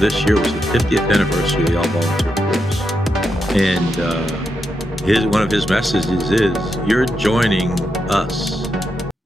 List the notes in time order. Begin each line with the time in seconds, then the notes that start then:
Already playing: G1 D3 B3 G4
0.01 cross-stick
0.10 closed hi-hat
0.27 D2, kick, closed hi-hat
0.36 G3 D4 G4
0.45 snare, closed hi-hat
0.62 D2, cross-stick, open hi-hat
0.80 G1, kick, closed hi-hat
0.97 G3 D4 G4, closed hi-hat
1.15 snare, closed hi-hat
1.32 open hi-hat
1.41 cross-stick
1.49 closed hi-hat
1.67 G2, kick, closed hi-hat
1.84 snare, closed hi-hat
2.02 open hi-hat
2.11 cross-stick
2.19 B1, kick, closed hi-hat
2.37 G2 G3 D4 G4, closed hi-hat
2.54 snare, closed hi-hat
2.72 G2, kick, open hi-hat
2.80 cross-stick
2.89 closed hi-hat
3.06 kick, closed hi-hat
3.15 G3 D4 G4
3.24 G1, snare, closed hi-hat, high tom
3.33 kick, high tom
3.41 cross-stick, open hi-hat
3.50 snare
3.59 F#1 E3 A3 F#4, closed hi-hat, downlifter
3.76 F#3 C#4 F#4, closed hi-hat
3.94 closed hi-hat
4.11 closed hi-hat
4.29 closed hi-hat
4.46 closed hi-hat
4.63 closed hi-hat
4.81 closed hi-hat
4.98 closed hi-hat
5.16 F#3 C#4 F#4, closed hi-hat
5.33 closed hi-hat
5.51 closed hi-hat
5.68 closed hi-hat
5.85 closed hi-hat
5.94 F#3 C#4 F#4
6.03 closed hi-hat
6.20 closed hi-hat
6.38 closed hi-hat
6.55 F#3 C#4 F#4, closed hi-hat
6.73 closed hi-hat
6.90 closed hi-hat
7.08 closed hi-hat
7.25 closed hi-hat
7.42 closed hi-hat
7.60 closed hi-hat
7.77 closed hi-hat
7.95 F#3 C#4 F#4, closed hi-hat
8.12 closed hi-hat
8.30 closed hi-hat
8.47 closed hi-hat
8.65 closed hi-hat
8.73 F#3 C#4 F#4
8.82 closed hi-hat
9.00 closed hi-hat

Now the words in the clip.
this year was the 50th anniversary of the all volunteer force. And uh, his one of his messages is, You're joining us.